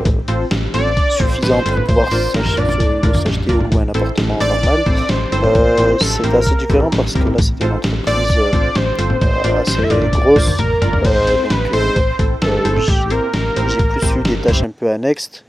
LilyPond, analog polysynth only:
\new Staff \with { instrumentName = "Analog polysynth" } { \time 4/4 \key a \minor \tempo 4 = 131 r8 <c' f' a' c''>8 r8 <c' f' a' c''>8 r8 <c' f' a' c''>8 r8 <c' f' a' c''>8 | r8 <d' f' bes' d''>8 r8 <d' f' bes' d''>8 r8 <d' f' bes' d''>8 r8 <d' f' bes' d''>8 | r8 <c' e' a' c''>8 r8 <c' e' a' c''>8 r8 <c' e' a' c''>8 r8 <c' e' a' c''>8 | r8 <c' e' g' c''>8 r8 <c' e' g' c''>8 r8 <c' e' g' a'>8 r8 <c' e' g' bes'>8 |
r8 <c' f' a' c''>8 r8 <c' f' a' c''>8 r8 <c' f' a' c''>8 r8 <c' f' a' c''>8 | r8 <d' f' bes' d''>8 r8 <d' f' bes' d''>8 r8 <d' f' bes' c''>8 r8 <d' f' bes' d''>8 | r8 <c' e' a' c''>8 r8 <c' e' a' c''>8 r8 <c' e' a' c''>8 r8 <c' e' a' c''>8 | r8 <c' e' g' c''>8 r8 <c' e' g' c''>8 r8 <c' e' g' c''>8 r8 <c' e' g' c''>8 | }